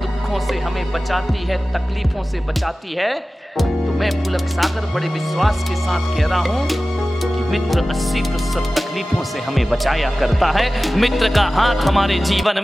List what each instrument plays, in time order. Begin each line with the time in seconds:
Already playing: 808-style bass G#1, felt piano B2 G#3 A#3 F#4, string section G#4 F#5 A#5 B5
0.49 cross-stick
1.29 808-style bass B1, kick
2.04 808-style bass G#1, kick
2.56 kick, snare
3.56 felt piano D#3 F#3, string section F#3 D#5 F5 C#6, kick, closed hi-hat
3.60 808-style bass D#2, felt piano A#3 C#4, synth pluck F5
3.64 felt piano F4
4.11 closed hi-hat
4.25 closed hi-hat
4.39 closed hi-hat
4.51 closed hi-hat
4.63 snare, closed hi-hat
4.91 808-style bass D#3
5.43 808-style bass D#2, kick
5.66 synth pluck G#5, closed hi-hat
6.18 808-style bass D#2, kick
6.45 cross-stick
6.70 felt piano A#3 F#4, snare, closed hi-hat
6.98 felt piano G#4
7.21 felt piano A#3 F#4, closed hi-hat
7.50 felt piano G#3 F4
7.69 felt piano D#3 F3
7.73 808-style bass F1, felt piano G#3 C4, string section G#4 D#5 C6, kick, closed hi-hat
7.78 felt piano F4
8.25 closed hi-hat
8.39 closed hi-hat
8.53 closed hi-hat
8.65 closed hi-hat
8.76 snare, closed hi-hat
9.57 808-style bass F1, kick
9.80 synth pluck D#5, string section B5, closed hi-hat
10.32 808-style bass F1, kick
10.59 cross-stick
10.84 felt piano C4 G#4, snare, closed hi-hat
11.12 808-style bass F#1, felt piano D#4 B4
11.35 808-style bass F1, kick, closed hi-hat
11.63 felt piano D#4 C5
11.83 felt piano C#3 F3
11.87 808-style bass C#2, felt piano G#3 B3, string section G#4 C#5, kick, closed hi-hat
11.92 felt piano F4
12.39 synth pluck F5, closed hi-hat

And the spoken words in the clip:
दुखों से हमें बचाती है, तकलीफों से बचाती है तो मैं पुलक सागर बड़े विश्वास के साथ कह रहा हूँ कि मित्र 80 प्रतिशत तकलीफों से हमें बचाया करता है। मित्र का हाथ हमारे जीवन